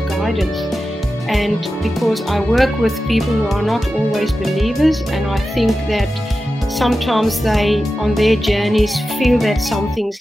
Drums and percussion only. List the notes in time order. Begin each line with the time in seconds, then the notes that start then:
0.10 closed hi-hat
0.41 kick, closed hi-hat
0.72 snare, closed hi-hat
1.03 kick, closed hi-hat
1.19 snare
1.34 kick, closed hi-hat
1.66 closed hi-hat
1.81 snare
1.96 snare, closed hi-hat
2.27 closed hi-hat
2.58 kick, closed hi-hat
2.89 closed hi-hat
3.20 snare, closed hi-hat
3.51 kick, closed hi-hat
3.67 snare
3.82 kick, closed hi-hat
4.14 closed hi-hat
4.29 kick, snare
4.45 snare, closed hi-hat
4.60 kick
4.76 closed hi-hat
5.06 closed hi-hat
5.37 kick, closed hi-hat
5.69 snare, closed hi-hat
5.99 kick, open hi-hat
6.30 kick, closed hi-hat
6.61 kick, closed hi-hat
6.92 snare, closed hi-hat
7.23 open hi-hat
7.54 kick, closed hi-hat
7.85 closed hi-hat
8.17 snare, closed hi-hat
8.47 kick, closed hi-hat
8.63 snare
8.78 kick, closed hi-hat
9.09 closed hi-hat
9.25 kick, snare
9.40 snare, closed hi-hat
9.56 kick
9.72 closed hi-hat